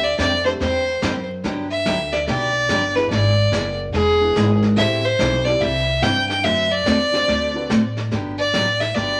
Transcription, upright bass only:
0.00 0.17 D2 medium
0.18 0.59 F2 medium
0.60 1.01 E2 medium
1.02 1.43 F#2 loud
1.44 1.84 G2 medium
1.86 2.26 D2 medium
2.28 2.68 B1 medium
2.69 3.10 G1 medium
3.10 3.51 G#1 medium
3.52 3.93 F#1 medium
3.94 4.34 E1 medium
4.36 4.76 G#1 medium
4.77 5.18 A1 medium
5.19 5.60 B1 medium
5.61 6.01 C2 medium
6.03 6.43 G2 loud
6.45 6.85 F#2 medium
6.87 7.27 E2 medium
7.28 7.69 D2 medium
7.70 8.11 A2 loud
8.12 8.45 G1 medium
8.53 8.89 A1 medium
8.95 9.20 G1 medium

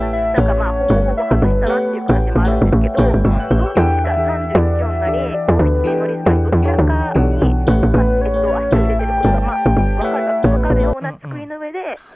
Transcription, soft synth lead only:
0.00 0.11 E5 loud
0.13 0.37 E5 loud
0.39 0.63 C#5 loud
0.65 1.13 C#5 loud
1.17 1.45 E5 loud
1.43 1.95 B4 medium
3.78 4.02 G5 loud
4.04 4.58 E5 loud
4.56 4.83 D5 loud
4.82 5.35 E5 loud
5.34 5.61 D5 medium
5.60 6.12 B4 medium
7.95 8.23 B4 loud
8.21 8.47 C#5 loud
8.47 8.71 C#5 loud
8.73 8.97 E5 loud
8.99 9.47 G5 loud
9.52 9.75 G5 loud
9.78 10.02 G5 loud
10.04 10.42 E5 loud
10.45 10.55 C#5 medium
10.56 10.93 B4 medium

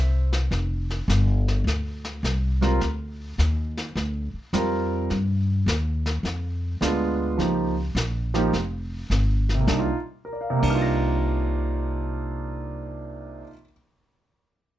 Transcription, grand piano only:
0.00 0.30 C5 medium
0.00 0.29 E5 medium
2.61 2.78 G3 medium
2.61 2.79 C4 medium
2.61 2.79 F4 medium
2.61 2.79 A#4 medium
4.53 5.10 G3 medium
4.53 5.10 C4 medium
4.53 5.10 F4 medium
4.53 5.10 A#4 medium
6.81 7.38 G#3 medium
6.81 7.38 B3 medium
6.81 7.39 D4 medium
6.81 7.39 F4 medium
7.38 7.72 F3 medium
7.38 7.72 A#3 soft
7.38 7.73 D#4 medium
7.38 7.73 G4 medium
8.34 8.51 F3 medium
8.34 8.51 A#3 medium
8.34 8.51 D#4 medium
8.34 8.52 G4 medium
9.55 9.84 C3 medium
9.60 9.87 A#3 medium
9.67 9.90 D4 medium
9.73 9.93 D#4 medium
9.80 9.96 F4 medium
10.25 13.42 A#4 soft
10.33 13.46 D5 soft
10.41 13.50 F5 soft
10.50 13.40 C3 medium
10.50 13.55 A#5 soft
10.57 13.43 A#3 medium
10.57 13.60 D6 soft
10.62 13.46 D4 medium
10.69 13.49 D#4 medium
10.69 13.65 F6 soft
10.75 13.53 F4 medium
10.82 13.71 A#6 soft

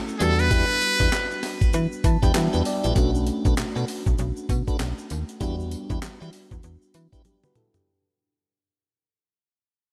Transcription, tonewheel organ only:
0.19 0.35 D4 medium
0.19 0.35 E4 medium
0.19 0.35 G4 medium
0.19 0.35 B4 loud
0.50 0.66 D4 loud
0.50 0.66 E4 loud
0.50 0.66 G4 medium
0.50 0.66 B4 loud
1.00 1.10 D4 medium
1.00 1.10 E4 medium
1.00 1.10 G4 medium
1.00 1.10 B4 medium
2.22 2.32 D4 medium
2.22 2.32 E4 medium
2.22 2.32 G4 medium
2.22 2.32 B4 medium
2.53 2.63 D4 medium
2.53 2.63 E4 medium
2.53 2.63 G4 medium
2.53 2.63 B4 medium
2.83 2.93 D4 medium
2.83 2.93 E4 medium
2.83 2.94 G4 medium
2.83 2.94 B4 medium
2.95 3.11 D4 loud
2.95 3.11 F#4 medium
2.95 3.11 A4 medium
2.95 3.11 B4 loud
3.45 3.55 D4 medium
3.45 3.55 F#4 medium
3.45 3.55 A4 medium
3.45 3.55 B4 medium
3.75 3.85 D4 medium
3.75 3.85 F#4 medium
3.75 3.85 A4 medium
3.75 3.85 B4 medium
4.67 4.77 D4 medium
4.67 4.77 F#4 medium
4.67 4.77 A4 medium
4.67 4.77 B4 medium
5.40 5.56 D4 loud
5.40 5.56 E4 medium
5.40 5.56 G4 medium
5.40 5.56 B4 loud
5.89 5.99 D4 medium
5.89 5.99 E4 medium
5.89 6.00 G4 medium
5.89 6.00 B4 medium
6.20 6.30 D4 medium
6.20 6.30 E4 medium
6.20 6.30 G4 medium
6.20 6.30 B4 medium
7.12 7.22 D4 medium
7.12 7.22 E4 medium
7.12 7.22 G4 medium
7.12 7.22 B4 medium

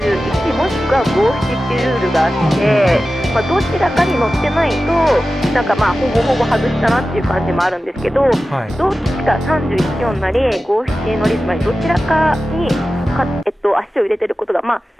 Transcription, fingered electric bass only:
0.00 0.29 D#1 medium
0.34 0.97 D1 loud
1.05 1.37 D1 medium
1.43 2.69 C2 medium
2.87 3.19 C2 loud
3.24 3.87 F1 loud
3.96 4.28 D2 loud
4.34 5.60 G1 medium
5.78 6.10 E1 medium
6.15 6.84 D1 loud
6.87 7.21 F1 loud
7.24 7.58 E1 medium
7.61 muted fingered electric bass stroke soft
7.96 8.30 D1 medium
8.70 9.03 D1 medium
9.06 9.75 F1 loud
9.79 10.12 D1 loud
10.15 10.49 D1 medium
10.88 11.57 E1 medium
11.61 11.95 A1 medium
11.97 12.66 D1 loud
12.70 13.04 F1 medium
13.06 13.40 E1 medium

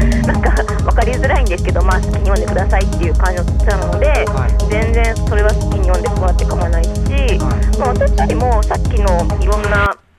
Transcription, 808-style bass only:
0.01 0.11 G#1 medium
0.12 0.23 G#1 loud
0.24 0.34 G#1 medium
0.46 0.57 G#1 medium
0.69 0.79 G#1 medium
0.91 1.01 G#1 medium
1.02 1.13 G#1 medium
1.13 1.24 G#1 medium
1.36 1.46 G#1 medium
1.58 1.69 G#1 medium
1.80 1.91 G#1 medium
1.91 2.02 G#1 loud
2.03 2.13 G#1 medium
2.25 2.36 G#1 medium
2.48 2.58 G#1 medium
2.70 2.80 G#1 medium
2.81 2.92 G#1 medium
2.92 3.03 G#1 medium
3.15 3.25 G#1 medium
3.37 3.48 G#1 medium
3.60 3.70 G#1 medium
3.70 3.82 G#1 loud
3.82 3.93 G#1 medium
4.04 4.15 G#1 medium
4.27 4.37 G#1 medium
4.49 4.59 G#1 medium
4.60 4.71 G#1 loud
4.72 4.82 G#1 medium
4.94 5.05 G#1 medium
5.16 5.27 G#1 medium
5.39 5.49 G#1 medium
5.49 5.61 G#1 loud
5.61 5.72 G#1 medium
5.83 5.94 G#1 medium
6.06 6.16 G#1 medium
6.29 6.39 G#1 medium
6.39 6.50 G#1 medium
6.51 6.61 G#1 medium
6.73 6.84 G#1 medium
6.96 7.06 G#1 medium
7.18 7.28 G#1 medium
7.29 7.40 G#1 loud
7.40 7.51 G#1 medium
7.63 7.73 G#1 medium
7.85 7.96 G#1 medium
8.08 8.18 G#1 medium
8.18 8.29 G#1 loud
8.30 8.40 G#1 medium
8.52 8.63 G#1 medium
8.75 8.85 G#1 medium
8.97 9.07 G#1 medium
9.08 9.19 G#1 loud
9.19 9.30 G#1 medium
9.42 9.52 G#1 medium
9.64 9.75 G#1 medium

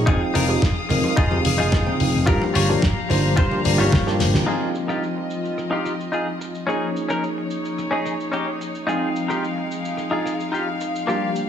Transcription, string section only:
0.00 2.23 G#4 medium
0.07 2.25 F5 medium
0.07 2.25 D#6 medium
2.27 4.45 G4 medium
2.27 4.45 F5 medium
2.27 4.45 A#5 medium
4.48 6.66 F4 medium
4.48 6.66 D#5 medium
6.67 11.04 D#4 medium
6.67 8.86 C#5 medium
8.88 11.06 G#3 medium
8.88 11.48 F5 medium
11.08 11.48 A#3 medium
11.08 11.48 G4 medium

